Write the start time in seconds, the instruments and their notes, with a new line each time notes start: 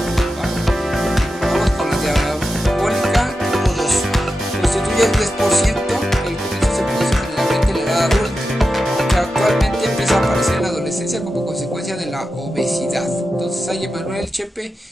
Already playing: grand piano F3 C4 G4 D5 E5
0.06 slap bass A1
0.17 slap bass D2, clean electric guitar E4 F4 G4 C5, kick, clap
0.43 slap bass A1, muted clean electric guitar stroke, open hi-hat
0.56 slap bass A1, muted clean electric guitar stroke
0.67 slap bass D2, grand piano F3 C4 G4 D5 E5, clean electric guitar E4 F4 G4 C5, kick
0.93 slap bass A1, open hi-hat
1.05 slap bass A1, muted clean electric guitar stroke
1.17 slap bass D2, muted clean electric guitar stroke, kick, clap
1.30 muted clean electric guitar stroke
1.41 slap bass A1, grand piano F3 C4 G4 D5 E5, open hi-hat
1.55 slap bass A1, clean electric guitar E4 F4 G4 C5
1.67 slap bass D2, kick
1.80 clean electric guitar E4 F4 G4 C5
1.91 slap bass A1, open hi-hat
2.05 slap bass A1
2.16 slap bass D2, clean electric guitar E4 F4 G4 C5, kick, clap
2.41 slap bass A1, muted clean electric guitar stroke, open hi-hat
2.54 slap bass A1, muted clean electric guitar stroke
2.65 slap bass G1, grand piano B3 D4 F4 G4 D5, clean electric guitar F4 G4 B4, string machine B4 F5 G5 D6, kick, closed hi-hat
2.79 closed hi-hat
2.90 slap bass G2, open hi-hat
3.04 slap bass G2, muted clean electric guitar stroke, cross-stick, closed hi-hat
3.15 slap bass G1, muted clean electric guitar stroke, kick, clap, closed hi-hat
3.29 muted clean electric guitar stroke, closed hi-hat
3.39 slap bass G2, grand piano B3 D4 F4 G4 D5, open hi-hat
3.53 slap bass G2, clean electric guitar F4 G4 B4, cross-stick, closed hi-hat
3.65 slap bass G1, kick, closed hi-hat
3.78 clean electric guitar F4 G4 B4, closed hi-hat
3.90 slap bass G2, open hi-hat
4.03 slap bass G2, closed hi-hat
4.14 slap bass G1, clean electric guitar F4 G4 B4, kick, clap, closed hi-hat
4.28 cross-stick, closed hi-hat
4.39 slap bass G2, muted clean electric guitar stroke, open hi-hat
4.52 slap bass G2, muted clean electric guitar stroke, closed hi-hat
4.63 slap bass G1, grand piano B3 D4 F4 G4 D5, clean electric guitar F4 G4 B4, string machine A5, kick, closed hi-hat
4.77 closed hi-hat
4.89 slap bass G2, open hi-hat
5.02 slap bass G2, muted clean electric guitar stroke, cross-stick, closed hi-hat
5.14 slap bass G1, muted clean electric guitar stroke, kick, clap, closed hi-hat
5.26 muted clean electric guitar stroke, closed hi-hat
5.38 slap bass G2, grand piano B3 D4 F4 G4 D5, open hi-hat
5.51 slap bass G2, clean electric guitar F4 G4 B4, cross-stick, closed hi-hat
5.64 slap bass G1, kick, closed hi-hat
5.76 clean electric guitar F4 G4 B4, closed hi-hat
5.89 slap bass G2, open hi-hat
6.01 slap bass G2, closed hi-hat
6.13 slap bass G1, clean electric guitar F4 G4 B4, kick, clap, closed hi-hat
6.26 cross-stick, closed hi-hat
6.37 slap bass G2, muted clean electric guitar stroke, open hi-hat
6.50 slap bass G2, muted clean electric guitar stroke, closed hi-hat
6.62 slap bass C2, grand piano A#3 D4 E4 C5 A5, string machine A#3 E5 D6, clean electric guitar E4 A4 A#4 D5, kick, closed hi-hat
6.76 closed hi-hat
6.87 slap bass C3, open hi-hat
7.00 slap bass C3, muted clean electric guitar stroke, cross-stick, closed hi-hat
7.12 slap bass C2, muted clean electric guitar stroke, kick, clap, closed hi-hat
7.25 muted clean electric guitar stroke, closed hi-hat
7.36 slap bass C3, grand piano A#3 D4 E4 C5 A5, open hi-hat
7.50 slap bass C3, clean electric guitar E4 A4 A#4 D5, cross-stick, closed hi-hat
7.62 slap bass C2, kick, closed hi-hat
7.75 clean electric guitar E4 A4 A#4 D5, closed hi-hat
7.86 slap bass C3, open hi-hat
8.00 slap bass C3, closed hi-hat
8.11 slap bass C2, clean electric guitar E4 A4 A#4 C5, kick, clap, closed hi-hat
8.25 cross-stick, closed hi-hat
8.36 slap bass C3, muted clean electric guitar stroke, open hi-hat
8.49 slap bass C3, muted clean electric guitar stroke, closed hi-hat
8.60 slap bass C2, grand piano A#3 D4 E4 C5 A5, clean electric guitar E4 A4 A#4 C5, kick, closed hi-hat
8.75 clap, closed hi-hat
8.86 slap bass C3, open hi-hat
8.99 slap bass C3, muted clean electric guitar stroke, cross-stick, closed hi-hat
9.10 slap bass C2, muted clean electric guitar stroke, kick, clap, closed hi-hat
9.23 muted clean electric guitar stroke, closed hi-hat
9.34 slap bass C3, grand piano A#3 D4 E4 C5 A5, clean electric guitar A5, open hi-hat
9.48 slap bass C3, clean electric guitar E4 A4 A#4 D5, cross-stick, closed hi-hat
9.60 slap bass C2, clean electric guitar G5, kick, closed hi-hat
9.73 clean electric guitar E4 A4 A#4 D5, open hi-hat
9.85 slap bass C3, clean electric guitar F5, open hi-hat
9.98 slap bass C3, closed hi-hat
10.09 slap bass C2, grand piano A#3 D4 E4 A4 C5, clean electric guitar E4 A4 A#4 D5 E5, clap, closed hi-hat, high tom
10.23 cross-stick, closed hi-hat, high tom
10.34 slap bass C3, grand piano A#3 D4 E4 A4 C5, clean electric guitar D5, muted clean electric guitar stroke, open hi-hat
10.47 slap bass C3, muted clean electric guitar stroke, closed hi-hat, mid tom
10.58 synth arpeggio sound C3, string machine F3 C5 D5 E5 G5, grand piano F3 G3 D4 C5, clean electric guitar E4 F4 G4 C5 D5, shaker
10.73 synth arpeggio sound E3
10.84 synth arpeggio sound C3, shaker
10.97 synth arpeggio sound F3, muted clean electric guitar stroke, shaker
11.09 synth arpeggio sound C3, muted clean electric guitar stroke, shaker
11.22 synth arpeggio sound G3
11.33 synth arpeggio sound C3, grand piano G3 D4 F4 C5, shaker
11.47 synth arpeggio sound E3, muted clean electric guitar stroke, shaker
11.58 synth arpeggio sound C3, shaker
11.71 synth arpeggio sound E3, muted clean electric guitar stroke
11.83 synth arpeggio sound C3, muted clean electric guitar stroke, shaker
11.97 synth arpeggio sound F3, shaker
12.08 synth arpeggio sound C3, muted clean electric guitar stroke, shaker
12.21 synth arpeggio sound G3, muted clean electric guitar stroke
12.33 synth arpeggio sound C3, muted clean electric guitar stroke, shaker
12.46 synth arpeggio sound E3, muted clean electric guitar stroke, shaker
12.57 synth arpeggio sound C3, grand piano F3 G3 D4 C5 E5, clean electric guitar E4 F4 G4 C5 D5, shaker
12.71 synth arpeggio sound E3
12.82 synth arpeggio sound C3, shaker
12.95 synth arpeggio sound F3, muted clean electric guitar stroke, shaker
13.07 synth arpeggio sound C3, muted clean electric guitar stroke, shaker
13.20 synth arpeggio sound G3
13.31 synth arpeggio sound C3, grand piano G3 D4 F4 C5, shaker
13.45 synth arpeggio sound E3, muted clean electric guitar stroke, shaker
13.57 synth arpeggio sound C3, shaker
13.70 synth arpeggio sound E3, muted clean electric guitar stroke
13.81 synth arpeggio sound C3, muted clean electric guitar stroke, shaker
13.95 synth arpeggio sound F3, shaker
14.06 synth arpeggio sound C3, muted clean electric guitar stroke, shaker
14.19 synth arpeggio sound G3, muted clean electric guitar stroke